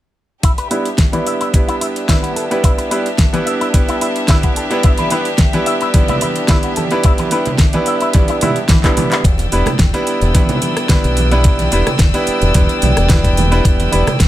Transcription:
0.43 string section D4 G4 E5, clean electric guitar E4, kick, closed hi-hat
0.58 clean electric guitar B4, closed hi-hat
0.70 grand piano G3 B3 D4 E4 B4, clean electric guitar E4, open hi-hat
0.85 closed hi-hat
0.98 kick, snare, closed hi-hat
1.12 clean electric guitar E3, grand piano G3 B3 D4 E4 B4, closed hi-hat
1.26 clean electric guitar E5, open hi-hat
1.41 clean electric guitar E4, closed hi-hat
1.53 grand piano G3 B3 D4 E4 B4, kick, closed hi-hat
1.68 clean electric guitar E4, closed hi-hat
1.81 clean electric guitar E4, open hi-hat
1.96 closed hi-hat
2.08 grand piano G3 B3 D4 E4 B4, clean electric guitar E4, kick, snare, closed hi-hat
2.23 clean electric guitar B3, closed hi-hat
2.36 clean electric guitar A4, open hi-hat
2.50 grand piano G3 B3 D4 E4 B4, closed hi-hat
2.64 clean electric guitar E4, kick, closed hi-hat
2.78 clean electric guitar B4, closed hi-hat
2.91 grand piano G3 B3 D4 E4 B4, clean electric guitar E4, open hi-hat
3.06 closed hi-hat
3.18 kick, snare, closed hi-hat
3.33 clean electric guitar E3, grand piano G3 B3 D4 E4 B4, closed hi-hat
3.46 clean electric guitar E5, open hi-hat
3.61 clean electric guitar E4, closed hi-hat
3.74 grand piano G3 B3 D4 E4 B4, kick, closed hi-hat
3.89 clean electric guitar E4, closed hi-hat
4.01 clean electric guitar E4, open hi-hat
4.16 closed hi-hat
4.28 grand piano G3 B3 D4 E4 B4, clean electric guitar E4, kick, snare, closed hi-hat
4.43 clean electric guitar B3, kick, closed hi-hat
4.56 clean electric guitar A4, open hi-hat
4.70 grand piano G3 B3 D4 E4 B4, closed hi-hat
4.83 clean electric guitar E4, kick, closed hi-hat
4.98 clean electric guitar B4, closed hi-hat, high conga
5.10 grand piano G3 B3 D4 E4 B4, clean electric guitar E4, open hi-hat
5.25 closed hi-hat
5.38 kick, snare, closed hi-hat
5.53 clean electric guitar E3, grand piano G3 B3 D4 E4 B4, closed hi-hat
5.66 clean electric guitar E5, open hi-hat
5.81 clean electric guitar E4, closed hi-hat
5.94 grand piano G3 B3 D4 E4 B4, kick, closed hi-hat, high conga
6.08 clean electric guitar E4, closed hi-hat, low conga
6.21 clean electric guitar E4, open hi-hat, high conga
6.36 closed hi-hat
6.48 grand piano G3 B3 D4 E4 B4, clean electric guitar E4, kick, snare, closed hi-hat
6.63 clean electric guitar B3, closed hi-hat
6.76 clean electric guitar A4, open hi-hat, high conga
6.91 grand piano G3 B3 D4 E4 B4, closed hi-hat
7.03 clean electric guitar E4, kick, closed hi-hat
7.18 clean electric guitar B4, closed hi-hat, high conga
7.31 grand piano G3 B3 D4 E4 B4, clean electric guitar E4, open hi-hat
7.46 closed hi-hat, low conga
7.58 kick, snare, closed hi-hat
7.73 clean electric guitar E3, grand piano G3 B3 D4 E4 B4, closed hi-hat
7.86 clean electric guitar E5, open hi-hat
8.01 clean electric guitar E4, closed hi-hat
8.13 grand piano G3 B3 D4 E4 B4, kick, closed hi-hat, high conga
8.28 clean electric guitar E4, closed hi-hat
8.41 grand piano G3 B3 D4 E4 E5, clean electric guitar E4, open hi-hat, high conga, low conga
8.56 closed hi-hat
8.69 clean electric guitar E3, kick, snare, closed hi-hat
8.83 grand piano G3 B3 D4 E4 B4, clean electric guitar E4, kick, clap, closed hi-hat
8.97 clean electric guitar E3, open hi-hat, high conga, low conga
9.12 clean electric guitar E4, clap, closed hi-hat
9.24 fingered electric bass E1, string section D5 G5 E6, kick, closed hi-hat
9.38 closed hi-hat, high conga
9.52 fingered electric bass E1, grand piano G3 B3 D4 E4 B4, open hi-hat
9.66 cross-stick, closed hi-hat, low conga
9.79 fingered electric bass E1, kick, snare, closed hi-hat
9.93 grand piano G3 B3 D4 E4 B4, closed hi-hat
10.07 open hi-hat
10.21 fingered electric bass E1, closed hi-hat
10.34 grand piano G3 B3 D4 E4 B4, kick, closed hi-hat, high conga
10.49 closed hi-hat, low conga
10.62 open hi-hat, high conga
10.77 cross-stick, closed hi-hat
10.89 grand piano G3 B3 D4 E4 B4, kick, snare, closed hi-hat
11.04 fingered electric bass B1, closed hi-hat
11.17 open hi-hat, high conga
11.31 grand piano G3 B3 D4 E4 B4, closed hi-hat
11.44 kick, closed hi-hat
11.59 closed hi-hat, high conga
11.72 fingered electric bass E1, grand piano G3 B3 D4 E4 B4, open hi-hat
11.87 cross-stick, closed hi-hat, low conga
11.99 fingered electric bass E1, kick, snare, closed hi-hat
12.14 grand piano G3 B3 D4 E4 B4, closed hi-hat
12.27 muted fingered electric bass stroke, open hi-hat
12.42 fingered electric bass E1, closed hi-hat
12.54 fingered electric bass E1, grand piano G3 B3 D4 E4 B4, kick, closed hi-hat, high conga
12.69 closed hi-hat
12.82 fingered electric bass B1, open hi-hat, high conga, low conga
12.97 fingered electric bass E1, cross-stick, closed hi-hat
13.09 grand piano G3 B3 D4 E4 B4, kick, snare, closed hi-hat
13.24 kick, closed hi-hat
13.37 open hi-hat, high conga, low conga
13.51 grand piano G3 B3 D4 E4 B4, closed hi-hat
13.65 fingered electric bass E1, kick, closed hi-hat
13.80 closed hi-hat, high conga
13.92 fingered electric bass E1, grand piano G3 B3 D4 E4 B4, open hi-hat
14.07 cross-stick, closed hi-hat, low conga
14.20 fingered electric bass E1, kick, snare, closed hi-hat

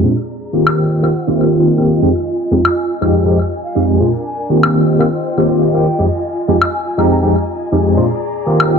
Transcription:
0.03 tine electric piano A#2 G#3 C4 D4 F4, string section G#4 D5 A#5
0.53 tine electric piano D#3 A#3 C4 F4 G4
0.67 high woodblock
0.78 string section F4 C5 D#5 G5, flute G5
1.02 tine electric piano D#3 A#3 C4 F4 G4
1.27 tine electric piano D#3 A#3 C4 F4 G4
1.77 tine electric piano D#3 A#3 C4 F4 G4
2.02 tine electric piano F2 G#3 C4 D#4 G4, string section G#5
2.51 tine electric piano F2 G#3 C4 D#4 G4
2.65 high woodblock
2.76 flute G#5
2.90 flute G#5
3.01 tine electric piano F2 G#3 C4 D#4 G4
3.25 tine electric piano F2 G#3 C4 D#4 G4
3.64 flute F5
3.75 tine electric piano F2 G#3 C4 D#4 G4
4.00 tine electric piano A#2 G#3 C4 D4 F4, string section D4 A#4
4.25 flute G#5
4.49 tine electric piano D#3 A#3 C4 F4 G4
4.63 high woodblock
4.75 string section F4 C5 D#5 G5
4.99 tine electric piano D#3 A#3 C4 F4 G4
5.37 tine electric piano D#3 A#3 C4 F4 G4
5.73 tine electric piano D#3 A#3 C4 F4 G4, flute G5
5.98 tine electric piano F2 G#3 C4 D#4 G4, string section G#5
6.48 tine electric piano F2 G#3 C4 D#4 G4
6.62 high woodblock
6.73 flute G#5
6.87 flute G#5
6.97 tine electric piano F2 G#3 C4 D#4 G4, flute A#5
7.11 flute A#5
7.22 tine electric piano F2 G#3 C4 D#4 G4
7.72 tine electric piano F2 G#3 C4 D#4 G4
7.97 tine electric piano A#2 G#3 C4 D4 F4, string section G#4 D5 A#5
8.46 tine electric piano D#3 A#3 C4 F4 G4
8.60 high woodblock
8.71 string section F4 C5 D#5 G5, flute G5

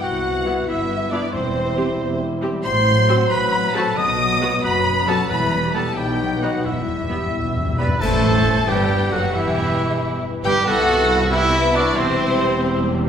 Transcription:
Already playing: harp G3 B3 E4 B4 E5 G5 B5
0.01 cello section C2, double bass section C2, harp C3, french horn section B3 E4, clarinet F#4, violin section F#5, oboe F#5
0.14 harp C4
0.25 harp G3
0.36 harp B4
0.46 viola section B3 E4, harp E5
0.58 harp B5
0.67 double bass section G1, cello section G2, french horn section B3 E4, clarinet E4, harp G4, violin section E5, oboe E5
0.79 harp B4
0.90 harp G3
1.00 harp C4
1.11 harp G3, viola section B3 E4, clarinet D4, violin section D5, oboe D5
1.22 harp C4
1.32 double bass section E1, cello section E2, timpani E2, harp E3, french horn section G3 E4, clarinet C4, oboe C5, violin section C5
1.44 harp G3
1.66 harp G4
1.77 viola section C4 G4
1.87 harp G5
1.99 double bass section E1, cello section E2, harp E5
2.09 harp G4
2.20 harp E4
2.31 harp G3
2.42 viola section C4 G4, harp E4
2.53 harp G3
2.63 double bass section A1, harp A2, cello section A2, french horn section F#3 F#4, clarinet C5, violin section C6, oboe C6
2.75 harp A3
2.86 harp F#3
3.08 viola section C4 F#4, harp F#5
3.30 double bass section A1, cello section A2, harp F#4, clarinet B4, violin section B5, oboe B5
3.42 harp C5
3.52 harp F#3
3.64 harp A3
3.75 harp F#3, viola section C4 F#4, clarinet A4, violin section A5, oboe A5
3.87 harp A3
3.97 double bass section B1, timpani B2, cello section B2, harp B2, french horn section F#3 F#4, clarinet D#5, violin section D#6, oboe D#6
4.09 harp B3
4.20 harp F#3
4.31 harp B4
4.42 viola section B3 F#4, harp F#5
4.53 harp B5
4.64 double bass section F#1, cello section F#2, french horn section F#3 F#4, harp F#4, clarinet B4, oboe B5, violin section B5
4.75 harp B4
4.86 harp F#3
4.97 harp B3
5.07 harp F#3, viola section B3 F#4, clarinet A4, violin section A5, oboe A5
5.19 harp B3
5.29 double bass section E1, cello section E2, timpani E2, harp E3, french horn section G3 E4, clarinet B4, violin section B5, oboe B5
5.41 harp G3
5.64 harp G4
5.74 viola section B3 G4, clarinet A4, violin section A5, oboe A5, harp B5
5.86 harp G5
5.96 double bass section B1, cello section B2, harp B2, french horn section F#3 D#4, clarinet G4, violin section G5, oboe G5
6.09 harp B3
6.20 harp F#3
6.32 harp B4
6.41 viola section B3 D#4, clarinet F#4, harp D#5, violin section F#5, oboe F#5
6.54 harp B5
6.64 double bass section E1, cello section E2, timpani E2, harp E3, french horn section G3 E4, clarinet E4, violin section E5, oboe E5
6.73 timpani E2
6.77 timpani E2, harp G3
6.88 timpani E2, harp E4
6.96 timpani E2, harp G4
7.03 timpani E2
7.10 timpani E2, viola section B3 G4, harp B5
7.18 timpani E2, harp G5
7.27 timpani E2
7.32 double bass section B1, timpani E2, cello section B2, harp E5
7.42 timpani E2, harp G4
7.49 timpani E2
7.55 timpani E2, harp E4
7.65 timpani E2, harp G3
7.72 timpani E2
7.78 timpani E2, viola section B3 G4, harp E4, trumpet B4, violin section B4 B5, flute D5, oboe B5
7.88 timpani E2, harp G3
8.00 double bass section A1, cello section A2, harp E3, french horn section A3, viola section A3, violin section A4 A5, trumpet A4, flute C5, oboe A5, concert bass drum, crash
8.23 harp G3
8.45 harp E4
8.67 double bass section G1, cello section G2, viola section G3, french horn section G3, violin section G4 G5, trumpet G4, harp B4, flute B4, oboe G5
8.90 harp G4
9.11 double bass section F#1, cello section F#2, french horn section F#3, viola section F#3, violin section F#4 F#5, trumpet F#4, flute A4, harp B4, oboe F#5
9.33 double bass section E1, cello section E2, harp G2, french horn section E3, viola section E3, trumpet E4, violin section E4 E5, flute G4, oboe E5
9.56 harp E3
9.78 harp G3
10.00 harp E4
10.22 harp B4
10.43 double bass section G1, cello section G2, french horn section G3, viola section G3, harp E4, violin section G4 G5, trumpet G4, flute B4, oboe G5
10.65 cello section C2, double bass section C2, harp C3, french horn section B3 E4, viola section B3 E4, trumpet F#4, violin section F#4 F#5, flute A4, oboe F#5
10.87 harp C4
11.09 harp G3
11.31 french horn section B3 E4, trumpet E4, violin section E4 E5, harp E4, flute G4, oboe E5
11.53 harp B4
11.74 trumpet D4, violin section D4 D5, harp E4, flute F#4, oboe D5
11.95 double bass section E1, cello section E2, harp E2, viola section G3 C4, violin section C4 C5, trumpet C4, french horn section C4 G4, flute E4, oboe C5
12.19 harp E3
12.41 harp G3
12.62 harp E4
12.85 harp C5

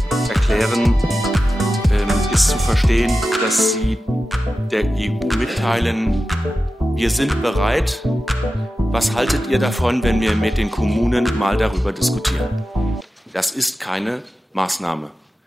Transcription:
Already playing: violin section A4 D5 B5
0.00 closed hi-hat
0.11 fingered electric bass B2, analog polysynth A3 B3 D4 F#4, open hi-hat
0.25 muted fingered electric bass stroke, closed hi-hat, maracas
0.36 fingered electric bass B1, kick, clap, closed hi-hat, maracas
0.49 analog polysynth A3 B3 D4 B4, closed hi-hat, maracas
0.60 fingered electric bass A2, violin section G4, open hi-hat
0.75 closed hi-hat, maracas
0.85 fingered electric bass A1, analog polysynth G3 B3 D4 E4, kick, closed hi-hat, maracas
0.99 closed hi-hat, maracas
1.10 fingered electric bass A2, open hi-hat
1.24 analog polysynth G3 B3 D4 E4, muted fingered electric bass stroke, closed hi-hat, maracas
1.35 fingered electric bass A1, kick, clap, closed hi-hat, maracas
1.49 closed hi-hat, maracas
1.59 fingered electric bass A2, analog polysynth G3 B3 D4 F#4, open hi-hat
1.74 closed hi-hat, maracas
1.84 fingered electric bass E2, violin section F#5 D6, kick, closed hi-hat, maracas
1.99 closed hi-hat, maracas
2.09 fingered electric bass E1, analog polysynth G3 B3 D4 F#4, clap, open hi-hat
2.23 muted fingered electric bass stroke, closed hi-hat, maracas
2.34 fingered electric bass E2, kick, clap, closed hi-hat, maracas
2.47 analog polysynth G3 B3 D4 A4, closed hi-hat, maracas
2.59 fingered electric bass E1, open hi-hat
2.73 kick, closed hi-hat, maracas
2.83 fingered electric bass D2, analog polysynth A3 C4 E4 F#4, violin section F#4 E5 C6, kick, closed hi-hat, maracas
2.98 closed hi-hat, maracas
3.09 fingered electric bass A1, open hi-hat
3.22 analog polysynth A3 C4 E4 F#4, open hi-hat, maracas
3.33 clap, closed hi-hat, maracas
3.47 closed hi-hat, maracas
3.58 analog polysynth A3 C4 E4 A4, open hi-hat
3.72 closed hi-hat, maracas
3.83 fingered electric bass B1, violin section A4 D5 B5
4.07 fingered electric bass B2, analog polysynth A3 B3 D4 F#4
4.22 muted fingered electric bass stroke
4.33 fingered electric bass B1, clap
4.46 analog polysynth A3 B3 D4 B4
4.57 fingered electric bass A2, violin section G4
4.82 fingered electric bass A1, analog polysynth G3 B3 D4 E4
5.07 fingered electric bass A2
5.20 analog polysynth G3 B3 D4 E4, muted fingered electric bass stroke
5.31 fingered electric bass A1, clap
5.56 fingered electric bass A2, analog polysynth G3 B3 D4 F#4
5.81 fingered electric bass E2, violin section F#5 D6
6.06 fingered electric bass E1, analog polysynth G3 B3 D4 F#4
6.31 fingered electric bass E2, clap
6.44 analog polysynth G3 B3 D4 A4
6.55 fingered electric bass E1
6.80 fingered electric bass D2, analog polysynth A3 C4 E4 F#4, violin section F#4 E5 C6
7.05 fingered electric bass A1
7.19 analog polysynth A3 C4 E4 F#4
7.30 fingered electric bass D2, clap
7.54 fingered electric bass A1, analog polysynth A3 C4 E4 A4
7.79 fingered electric bass B1, violin section A4 D5 B5
8.04 fingered electric bass B2, analog polysynth A3 B3 D4 F#4
8.18 muted fingered electric bass stroke
8.29 fingered electric bass B1, clap
8.43 analog polysynth A3 B3 D4 B4
8.54 fingered electric bass A2, violin section G4
8.78 fingered electric bass A1, analog polysynth G3 B3 D4 E4
9.04 fingered electric bass A2
9.17 analog polysynth G3 B3 D4 E4, muted fingered electric bass stroke
9.28 fingered electric bass A1, clap
9.53 fingered electric bass A2, analog polysynth G3 B3 D4 F#4
9.78 fingered electric bass E2, violin section F#5 D6
10.02 fingered electric bass E1, analog polysynth G3 B3 D4 F#4
10.17 muted fingered electric bass stroke
10.28 fingered electric bass E2, clap
10.41 analog polysynth G3 B3 D4 A4
10.52 fingered electric bass E1
10.77 fingered electric bass D2, analog polysynth A3 C4 E4 F#4, violin section F#4 E5 C6
11.02 fingered electric bass A1
11.15 analog polysynth A3 C4 E4 F#4
11.27 fingered electric bass D2, clap
11.51 fingered electric bass A1, analog polysynth A3 C4 E4 A4
11.76 fingered electric bass B1, violin section A4 D5 B5
12.01 fingered electric bass B2, analog polysynth A3 B3 D4 F#4
12.15 muted fingered electric bass stroke
12.26 fingered electric bass B1, clap
12.39 analog polysynth A3 B3 D4 B4
12.51 fingered electric bass A2, violin section G4 B5
12.75 fingered electric bass A1, analog polysynth G3 B3 D4 E4

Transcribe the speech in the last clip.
erklären, äh, ist zu verstehen, dass Sie der EU mitteilen, wir sind bereit. Was haltet ihr davon, wenn wir mit den Kommunen mal darüber diskutieren? Das ist keine Maßnahme.